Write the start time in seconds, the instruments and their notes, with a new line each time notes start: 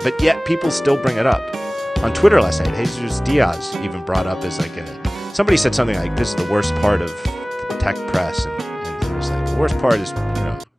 Already playing: grand piano F3 G#3 C4 D#4 G4 G#4 A#4 C5, flugelhorn A#4
0.00 snare, closed hi-hat
0.19 clean electric guitar G#3 D#4 G4 A#4, flugelhorn C5, kick, closed hi-hat
0.63 grand piano F3 C4 D#4 G4 G#4 A#4, flugelhorn D5, closed hi-hat
0.89 closed hi-hat
1.07 flugelhorn D#5, muted clean electric guitar stroke, snare, closed hi-hat
1.32 kick
1.53 clean electric guitar G#3 D#4 G4 A#4, flugelhorn C#5, open hi-hat
1.78 closed hi-hat
1.95 analog synth bass D#2, grand piano D#3 C#4 F#4 G4 B4, kick, closed hi-hat
2.22 closed hi-hat
2.41 closed hi-hat
2.64 grand piano D#3 C#4 G4 B4 F#5, flugelhorn A4, kick, closed hi-hat
2.85 analog synth bass B1, flugelhorn G4, snare, closed hi-hat
3.10 analog synth bass B1, closed hi-hat
3.29 clean electric guitar G3 C#4 F#4 B4, closed hi-hat
3.53 closed hi-hat
3.72 clean electric guitar G3 C#4 F#4 B4, closed hi-hat
4.15 grand piano D#3 C#4 G4 C#5 F#5, kick, closed hi-hat
4.41 closed hi-hat
4.60 muted clean electric guitar stroke, snare, closed hi-hat
4.86 closed hi-hat
5.05 clean electric guitar G3 C#4 F#4 B4, kick, snare, open hi-hat
5.30 closed hi-hat
5.48 analog synth bass G#1, grand piano G#3 D#4 F#4 A#4 B4 C#5, kick, closed hi-hat
5.52 flugelhorn D#5
5.74 closed hi-hat
5.94 flugelhorn B4, closed hi-hat
6.17 grand piano G#3 D#4 F#4 G#4 B4 C#5, kick, closed hi-hat
6.38 analog synth bass D#2, snare, closed hi-hat
6.63 analog synth bass D#2, closed hi-hat
6.82 clean electric guitar B3 C#4 F#4 A#4, closed hi-hat
7.07 closed hi-hat
7.25 clean electric guitar B3 C#4 F#4 A#4, flugelhorn B4, kick, closed hi-hat
7.51 closed hi-hat
7.69 grand piano G#3 B3 D#4 F#4 A#4 D#5, closed hi-hat
7.96 flugelhorn A#4, closed hi-hat
8.14 muted clean electric guitar stroke, snare, closed hi-hat
8.38 kick
8.58 clean electric guitar B3 C#4 F#4 A#4, flugelhorn G#4, snare, closed hi-hat
8.85 closed hi-hat
9.01 analog synth bass C#2, grand piano C#3 B3 D#4 F4 A#4, flugelhorn F4, kick, closed hi-hat
9.28 closed hi-hat
9.47 closed hi-hat
9.70 grand piano C#3 B3 D#4 F4 A#4, flugelhorn F4, kick, closed hi-hat
9.91 analog synth bass G#1, snare, closed hi-hat
10.16 analog synth bass G#1, closed hi-hat
10.35 clean electric guitar B3 D#4 F4 A#4, closed hi-hat
10.60 closed hi-hat